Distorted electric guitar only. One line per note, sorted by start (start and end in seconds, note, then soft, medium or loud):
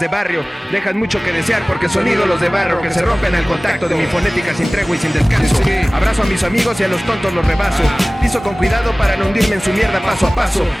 1.01 1.41 F3 medium
1.22 2.00 A3 medium
1.42 2.61 F3 medium
1.62 2.41 C4 medium
1.82 2.21 F4 medium
2.02 2.81 A3 medium
2.21 3.43 F4 medium
2.42 3.22 C4 medium
2.62 3.02 F3 medium
2.82 3.61 A3 medium
3.03 4.42 F3 medium
3.22 4.02 C4 medium
3.43 3.82 F4 medium
3.62 4.23 A3 medium
3.82 5.02 F4 medium
4.03 4.25 C4 medium
4.22 5.23 A#2 medium
4.43 4.60 D3 medium
4.61 5.62 D3 medium
4.82 5.62 C4 medium
5.02 5.41 F4 medium
5.23 6.23 A#3 medium
5.42 6.43 F4 medium
5.63 6.41 C4 medium
5.83 6.83 A#2 medium
6.03 6.22 D3 medium
6.23 7.23 D3 medium
6.42 7.22 C4 medium
6.62 7.03 F4 medium
6.84 7.43 A#3 medium
7.04 7.44 F4 medium
7.23 7.43 C4 medium
7.43 8.23 F2 medium
7.43 8.03 C3 medium
7.43 7.83 F3 medium
7.43 7.85 A3 medium
7.43 7.85 C4 medium
7.43 7.85 F4 medium
7.83 8.24 F3 medium
7.83 8.24 A3 medium
7.83 8.25 C4 medium
7.83 8.25 F4 medium
8.24 8.63 F2 loud
8.24 8.63 C3 medium
8.24 8.44 F3 medium
8.24 8.43 A3 medium
8.24 8.43 C4 medium
8.24 8.42 F4 loud
8.42 8.63 F3 medium
8.42 8.63 A3 medium
8.42 8.65 C4 medium
8.42 8.65 F4 medium
8.63 8.85 F3 medium
8.63 8.83 A3 medium
8.63 8.83 C4 medium
8.63 8.81 F4 medium
8.82 9.03 F3 medium
8.82 9.02 A3 medium
8.82 9.04 C4 medium
8.82 9.04 F4 medium
9.02 9.62 F2 medium
9.02 9.63 C3 medium
9.02 9.41 F3 medium
9.02 9.42 A3 medium
9.02 9.43 C4 medium
9.02 9.44 F4 medium
9.41 9.82 F3 medium
9.41 9.82 A3 medium
9.41 9.83 C4 medium
9.41 9.84 F4 medium
9.81 10.22 F2 medium
9.81 10.22 C3 loud
9.81 10.03 F3 loud
9.81 10.01 A3 medium
9.81 10.01 C4 medium
9.81 10.00 F4 medium
10.00 10.21 F3 medium
10.00 10.21 A3 medium
10.00 10.23 C4 medium
10.00 10.23 F4 medium
10.21 10.35 F3 medium
10.21 10.35 A3 medium
10.21 10.35 C4 medium
10.21 10.35 F4 medium